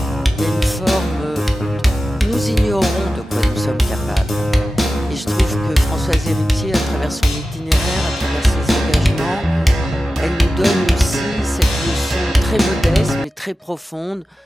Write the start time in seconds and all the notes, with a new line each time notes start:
Already playing: C#2
0.26 kick
0.38 G#2, open hi-hat
0.62 kick
0.87 C#2, snare, open hi-hat
1.36 G#2, open hi-hat
1.48 kick
1.61 G#2
1.84 C#2, kick, open hi-hat
2.21 kick
2.33 G#2, open hi-hat
2.57 kick
2.82 C#2, snare, open hi-hat
3.31 G#2, open hi-hat
3.43 kick
3.56 G#2
3.80 C#2, kick, open hi-hat
4.17 kick
4.29 G#2, open hi-hat
4.53 kick
4.78 C#2, snare, open hi-hat
5.27 G#2, open hi-hat
5.40 kick
5.51 G#2
5.76 C#2, kick, open hi-hat
6.13 kick
6.26 G#2, open hi-hat
6.50 kick
6.74 C#2, snare, open hi-hat
7.23 kick, crash
7.72 C#2, kick, crash, china
7.96 C#2
8.20 C#2, china
8.45 C#2, kick
8.69 C#2, snare, china
8.94 G#1, kick
9.06 kick
9.18 C#3, china
9.44 E2
9.67 C#2, kick, china
9.92 C#2
10.16 C#2, china
10.40 C#2, kick
10.64 F#2, snare, china
10.89 C#2, kick
11.01 kick
11.13 C#3, china
11.38 C#2
11.62 C#2, kick, crash, china
11.86 C#2
12.10 C#2, china
12.35 C#2, kick
12.59 C#2, snare, china
12.84 G#1, kick
12.96 kick
13.08 C#3, china